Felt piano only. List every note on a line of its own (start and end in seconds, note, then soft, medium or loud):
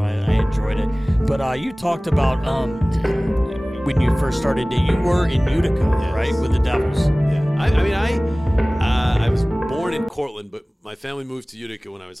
0.00 0.24 G3 medium
0.00 0.24 G4 medium
0.28 0.61 A3 medium
0.28 0.60 A4 loud
0.63 0.73 A#3 medium
0.63 0.73 A#4 medium
0.74 1.17 A3 medium
0.74 1.17 A4 medium
1.20 1.85 A3 medium
1.20 1.85 A4 medium
1.89 2.10 G3 medium
1.89 2.10 G4 medium
2.12 2.45 A3 medium
2.12 2.44 A4 loud
2.46 2.57 A#3 medium
2.46 2.57 A#4 loud
2.58 3.02 A3 medium
2.58 3.02 A4 medium
3.05 3.93 G3 medium
3.05 3.93 G4 medium
3.97 4.30 A3 medium
3.97 4.29 A4 loud
4.32 4.43 A#3 medium
4.32 4.42 A#4 medium
4.42 4.86 A3 medium
4.42 4.86 A4 medium
4.89 5.54 A3 medium
4.89 5.54 A4 medium
5.58 5.80 G3 medium
5.58 5.79 G4 medium
5.81 6.14 A3 medium
5.81 6.14 A4 loud
6.16 6.27 A#3 medium
6.16 6.27 A#4 medium
6.28 6.71 A3 medium
6.28 6.71 A4 medium
6.73 7.62 G3 medium
6.73 7.62 G4 loud
7.66 7.99 A3 medium
7.66 7.99 A4 loud
8.01 8.12 A#3 medium
8.01 8.11 A#4 loud
8.12 8.56 A3 medium
8.12 8.56 A4 medium
8.58 9.24 A3 medium
8.58 9.23 A4 medium
9.28 9.49 G3 medium
9.28 9.49 G4 medium
9.50 9.83 A3 medium
9.50 9.83 A4 medium
9.85 9.96 A#3 medium
9.85 9.96 A#4 loud
9.96 10.09 A3 medium
9.96 10.09 A4 medium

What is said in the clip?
I, I enjoyed it. But uh, you talked about um, when you first started. You were in Utica, Yes. right, with the Devils. Yeah, I, I mean, I uh, I was born in Cortland, but my family moved to Utica when I was